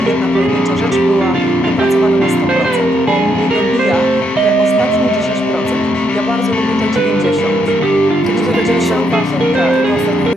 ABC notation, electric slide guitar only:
X:1
M:4/4
L:1/8
Q:"Swing" 1/4=139
K:Cm
V:1 name="Electric slide guitar"
B A3 G F F F | G2 F c B2 A2 | B c2 z e4- | e4 z4 |
=B _B2 B G F2 F- | F z A B c A2 B |]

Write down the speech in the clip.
jedna pojedyncza rzecz była dopracowana na 100%, bo mnie dobija te ostatnie 10%. Ja bardzo lubię to 90%. Ludzie tego nie 90? zauważą, Tak. tego ostatniego